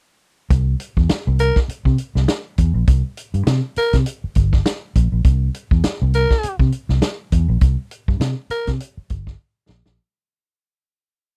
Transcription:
0.50 fingered electric bass C2, kick, closed hi-hat
0.80 closed hi-hat
0.97 fingered electric bass E2, kick
1.09 muted fingered electric bass stroke, snare, closed hi-hat
1.27 fingered electric bass C2
1.39 tenor saxophone A#4, closed hi-hat
1.56 kick, snare
1.68 muted fingered electric bass stroke, closed hi-hat
1.85 fingered electric bass C3, kick
1.98 closed hi-hat
2.15 fingered electric bass C2, snare
2.28 snare, closed hi-hat
2.58 fingered electric bass E2, kick, closed hi-hat
2.74 fingered electric bass A#1
2.87 fingered electric bass C2, kick, closed hi-hat
3.17 closed hi-hat
3.34 fingered electric bass G2, closed hi-hat
3.47 fingered electric bass C3, snare, closed hi-hat
3.76 tenor saxophone A#4, muted fingered electric bass stroke, closed hi-hat
3.93 fingered electric bass C3, kick, snare, closed hi-hat
4.06 closed hi-hat
4.24 muted fingered electric bass stroke
4.35 fingered electric bass G1, kick, closed hi-hat
4.52 kick, snare
4.66 snare, closed hi-hat
4.95 fingered electric bass A#1, kick, closed hi-hat
5.12 fingered electric bass A#1
5.24 fingered electric bass C2, kick, closed hi-hat
5.54 closed hi-hat
5.71 fingered electric bass E2, kick
5.84 muted fingered electric bass stroke, snare, closed hi-hat
6.02 fingered electric bass C2
6.14 tenor saxophone A#4, closed hi-hat
6.30 kick, snare
6.43 muted fingered electric bass stroke, closed hi-hat
6.59 fingered electric bass C3, kick
6.72 closed hi-hat
6.89 fingered electric bass C2, snare
7.02 snare, closed hi-hat
7.32 fingered electric bass E2, kick, closed hi-hat
7.48 fingered electric bass A#1
7.61 fingered electric bass C2, kick, closed hi-hat
7.91 closed hi-hat
8.08 fingered electric bass G2, kick
8.20 fingered electric bass C3, snare, closed hi-hat
8.50 tenor saxophone A#4, muted fingered electric bass stroke, closed hi-hat
8.67 fingered electric bass C3, kick, snare, closed hi-hat
8.80 closed hi-hat
8.97 muted fingered electric bass stroke
9.10 fingered electric bass G1, kick, closed hi-hat
9.27 kick, snare
9.69 fingered electric bass A#1, snare
9.86 fingered electric bass A#1, snare

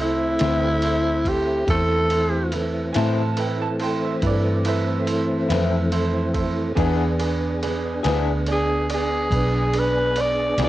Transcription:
Already playing: fingered electric bass C2, tonewheel organ A3 C4 E4
0.00 grand piano E4 A4 C5, tenor saxophone E4
0.39 fingered electric bass D2, clean electric guitar E3 C4 E4, grand piano E4 A4 C5, snare, ride
0.44 clean electric guitar A2
0.82 grand piano E4 A4 C5, ride
1.25 grand piano E4 A4 C5, tenor saxophone G4, kick, ride
1.66 fingered electric bass E2, tonewheel organ E3 A3 C4, grand piano E4 A4 C5, tenor saxophone A4, kick, ride
2.10 grand piano E4 A4 C5, ride
2.52 grand piano E4 A4 B4, snare, ride
2.93 fingered electric bass A2, clean electric guitar E3 C4 E4, grand piano E4 A4 C5, upright piano G#5, snare, ride
2.97 clean electric guitar A2, upright piano A5
3.37 grand piano E4 A4 B4, upright piano G5, ride
3.62 upright piano A5
3.79 grand piano E4 A4 C5, upright piano G5, ride
4.04 upright piano E5
4.22 fingered electric bass G2, grand piano E4 A4 B4, kick, snare, ride
4.26 upright piano D5
4.65 grand piano E4 A4 B4, upright piano C5 E5, ride
5.07 grand piano E4 A4 C5, ride
5.49 fingered electric bass F2, clean electric guitar A2 E3 C4 E4, grand piano E4 A4 B4, snare, ride
5.92 grand piano E4 A4 C5, ride
6.34 grand piano E4 A4 C5, kick, ride
6.75 fingered electric bass E2, clean electric guitar E3 B3 D4 G#4, tonewheel organ B3 D4 G#4, grand piano D4 G#4 B4, kick, ride
7.19 grand piano D4 G#4 B4, ride
7.62 grand piano D4 G#4 B4, snare, ride
8.03 fingered electric bass D2, clean electric guitar E3 B3 D4 G#4, grand piano D4 G#4 B4, snare, ride
8.47 grand piano D4 G#4 D5, ride
8.52 tenor saxophone G#4
8.90 grand piano D4 G#4 D5, ride
8.94 tenor saxophone G#4
9.31 fingered electric bass B1, grand piano D4 G#4 B4, kick, ride
9.74 grand piano D4 G#4 B4, ride
9.79 tenor saxophone B4
10.16 grand piano D4 G#4 D5, ride
10.21 tenor saxophone D5
10.58 fingered electric bass C2, clean electric guitar E3 B3 D4 G#4, grand piano D4 G#4 B4, snare, ride
10.64 tenor saxophone D5

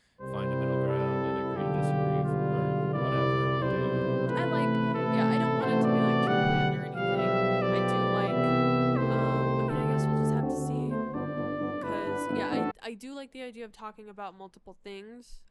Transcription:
0.21 tuba C2, trombone C3, french horn G3, flugelhorn E4, trumpet C5
0.89 trumpet A4
1.56 tuba B1, trombone D3, french horn G3, flugelhorn F4, trumpet G4
2.23 trombone D3, french horn G3, trumpet F4, flugelhorn F4
2.94 tuba C2, trombone C3, french horn G3, flugelhorn E4, trumpet D5
3.62 tuba B1, trombone C3, french horn G3, flugelhorn E4, trumpet C5
4.28 tuba A1, trombone C3, french horn A3, flugelhorn E4, trumpet B4
4.94 trombone C3, french horn A3, flugelhorn E4, trumpet A4
5.61 tuba A1, trombone C3, french horn A3, flugelhorn F#4, trumpet C5
5.84 trumpet D5
6.27 tuba B1, trombone D3, french horn G3, flugelhorn G4, trumpet F#5
6.95 tuba B1, trombone F3, french horn G3, flugelhorn G4, trumpet F5
7.17 trumpet E5
7.62 trombone F3, french horn G3, flugelhorn G4, trumpet D5
8.28 tuba C2, trombone E3, french horn B3, flugelhorn G4, trumpet E5
8.97 trombone D#3, french horn A3, flugelhorn G4, trumpet C5
9.68 tuba D2, trombone D3, french horn A3, flugelhorn G4, trumpet A4
10.42 trombone D3, french horn C4, flugelhorn F#4
10.67 french horn B3
10.91 french horn A3, trumpet C5
11.14 tuba G1, trombone B3, french horn D4, trumpet D5
11.37 tuba G1, trombone B3, french horn D4
11.59 tuba G1, trombone B3, french horn D4
11.82 tuba G1, trombone B3, french horn D4, flugelhorn E4, trumpet B4
12.05 tuba G1, trombone B3, flugelhorn D4, french horn D4
12.28 tuba G1, trombone B3, french horn D4, flugelhorn E4
12.51 tuba A1, trombone C4, french horn D4, flugelhorn F#4, trumpet A4

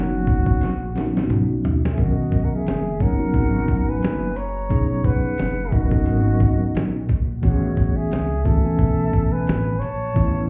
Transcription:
Already playing: upright bass F#1, tine electric piano F#3 B3 C#4 D#4 C#5, flugelhorn F#4
0.27 kick, closed hi-hat
0.46 kick
0.61 upright bass A#1, snare, closed hi-hat
0.95 tine electric piano F#3 B3 C#4 D#4 F#4, snare, closed hi-hat
1.17 snare
1.30 upright bass B1, closed hi-hat, mid tom
1.65 closed hi-hat, floor tom
1.85 snare
1.91 flugelhorn G#4, flute E5
1.98 upright bass B1, tine electric piano D#3 F#3 B3 C#4 A#4, flugelhorn F#4, flute D#5, kick, closed hi-hat
2.32 kick, closed hi-hat
2.44 flugelhorn A#4, flute F#5
2.52 flugelhorn G#4, flute E5, muted upright bass stroke
2.66 upright bass F#1, snare, closed hi-hat
2.99 tine electric piano F#3 B3 C#4 D#4 C#5, flugelhorn A#4, flute F#5, kick, closed hi-hat
3.18 tine electric piano F#3 B3 C#4 D#4 F#4
3.34 upright bass G#1, kick, closed hi-hat
3.68 kick, closed hi-hat
3.89 flugelhorn B4, flute G#5
4.02 upright bass F#1, snare, closed hi-hat
4.36 flugelhorn C#5, flute A#5, closed hi-hat
4.69 upright bass B1, tine electric piano F#3 B3 C#4 D#4 G#4, kick, closed hi-hat
5.04 flugelhorn B4, flute F#5, kick, closed hi-hat
5.25 muted upright bass stroke
5.38 upright bass F#1, snare, closed hi-hat
5.72 tine electric piano F#3 B3 C#4 D#4 A#4, flugelhorn F#4, flute D#5, kick, closed hi-hat
5.91 tine electric piano F#3 B3 C#4 D#4 A4, kick
5.99 tine electric piano A#4
6.06 upright bass G#1, closed hi-hat
6.40 kick, closed hi-hat
6.61 muted upright bass stroke
6.75 upright bass A#1, snare, closed hi-hat
7.09 upright bass A#1, kick, closed hi-hat
7.42 upright bass A1, tine electric piano E3 A3 B3 C#4 F#4, flugelhorn F#4, flute C#5, kick, closed hi-hat
7.50 tine electric piano G#4
7.77 kick, closed hi-hat
7.96 flugelhorn G#4, flute E5, muted upright bass stroke
8.11 upright bass C#2, snare, closed hi-hat
8.44 tine electric piano E3 A3 B3 C#4 F#4, flugelhorn A4, flute E5, kick, closed hi-hat
8.64 tine electric piano E3 A3 B3 C#4 G#5, muted upright bass stroke
8.79 upright bass B1, kick, closed hi-hat
9.13 kick, closed hi-hat
9.32 flugelhorn B4, flute G#5
9.47 upright bass A1, snare, closed hi-hat
9.79 upright bass A#1, flugelhorn C#5, flute A5, closed hi-hat
10.14 upright bass A1, tine electric piano E3 A3 B3 C#4 E4, kick, closed hi-hat

